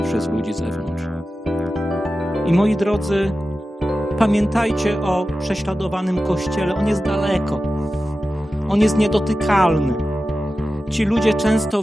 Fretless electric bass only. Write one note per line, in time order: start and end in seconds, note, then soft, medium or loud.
0.00 0.42 E2 loud
0.58 0.79 E2 medium
0.87 1.19 E2 loud
1.46 1.67 E2 medium
1.75 1.97 E2 medium
2.05 2.34 E2 medium
2.34 2.77 D2 loud
2.93 3.14 D2 loud
3.23 3.54 D2 medium
3.81 4.03 D2 loud
4.11 4.32 D2 loud
4.40 4.61 D2 medium
4.70 5.12 D2 loud
5.29 5.50 D2 loud
5.58 5.90 D2 medium
6.17 6.38 D2 medium
6.46 6.67 D2 loud
6.76 6.97 D2 medium
7.05 7.26 D2 loud
7.34 7.56 D2 loud
7.64 7.85 D2 loud
7.93 8.14 D2 loud
8.23 8.44 D2 loud
8.52 8.73 D2 medium
8.82 9.03 D2 loud
9.11 9.32 D2 medium
9.40 9.62 D2 loud
9.70 9.91 D2 medium
9.99 10.20 D2 loud
10.29 10.50 D2 loud
10.58 10.79 D2 loud
10.87 11.09 D2 loud
11.17 11.38 D2 loud
11.46 11.67 D2 loud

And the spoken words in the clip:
przez ludzi zewnątrz. I moi drodzy, pamiętajcie o prześladowanym kościele. On jest daleko, on jest niedotykalny. Ci ludzie często